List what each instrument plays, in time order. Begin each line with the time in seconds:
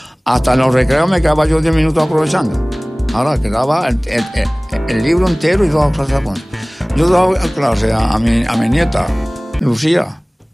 0.35 grand piano D2 F3 A3 C4 E4, kick, closed hi-hat
0.54 snare, closed hi-hat
0.63 closed hi-hat
0.81 kick, closed hi-hat
0.90 snare, closed hi-hat
1.08 closed hi-hat
1.17 kick, closed hi-hat
1.36 closed hi-hat
1.45 kick, closed hi-hat
1.63 closed hi-hat
1.72 kick, closed hi-hat
1.90 closed hi-hat
1.99 grand piano E4 A4, snare, closed hi-hat
2.17 grand piano D4 G4, closed hi-hat
2.27 grand piano C4 F4, snare, closed hi-hat
2.45 grand piano A3 D4, closed hi-hat
2.53 grand piano C3 G3 A#3 D4 F4, kick, closed hi-hat
2.72 snare, closed hi-hat
2.82 closed hi-hat
2.99 kick, closed hi-hat
3.09 snare, closed hi-hat
3.26 closed hi-hat
3.36 kick, closed hi-hat
3.54 closed hi-hat
3.64 closed hi-hat
3.81 closed hi-hat
3.90 kick, closed hi-hat
4.08 closed hi-hat
4.18 grand piano G5, snare, closed hi-hat
4.36 kick, closed hi-hat
4.45 grand piano C6, kick, snare, closed hi-hat
4.63 closed hi-hat
4.72 slap bass A1, grand piano G3 A3 D4 E4, kick, closed hi-hat
4.90 snare, closed hi-hat
5.00 closed hi-hat
5.17 kick, closed hi-hat
5.27 snare, closed hi-hat
5.45 closed hi-hat
5.54 slap bass A1, kick, closed hi-hat
5.72 closed hi-hat
5.81 slap bass A1, kick, closed hi-hat
5.99 closed hi-hat
6.08 slap bass A2, kick, closed hi-hat
6.26 closed hi-hat
6.35 snare, closed hi-hat
6.53 slap bass A2, closed hi-hat
6.63 snare, closed hi-hat
6.80 slap bass A1, closed hi-hat
6.90 slap bass A#1, grand piano A3 C4 D4 F4, kick, closed hi-hat
7.07 snare, closed hi-hat
7.17 closed hi-hat
7.35 kick, closed hi-hat
7.44 snare, closed hi-hat
7.62 closed hi-hat
7.72 slap bass A#1, kick, closed hi-hat
7.90 closed hi-hat
7.99 slap bass D2, kick, closed hi-hat
8.17 closed hi-hat
8.27 slap bass A#2, kick, closed hi-hat
8.44 closed hi-hat
8.54 grand piano G5, snare, closed hi-hat
8.72 slap bass C2, kick, closed hi-hat
8.81 slap bass C2, grand piano F5, kick, snare, closed hi-hat
8.99 slap bass C#2, closed hi-hat
9.08 slap bass D2, grand piano A3 C4 E4 F4, kick, closed hi-hat, crash
9.26 closed hi-hat
9.35 muted slap bass stroke, closed hi-hat
9.53 slap bass D3, kick, closed hi-hat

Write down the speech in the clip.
hasta en los recreos me quedaba yo 10 minutos aprovechando. Ahora, quedaba el, libro entero y dos clases de punta. Yo daba clase a, mi, a mi nieta, Lucía,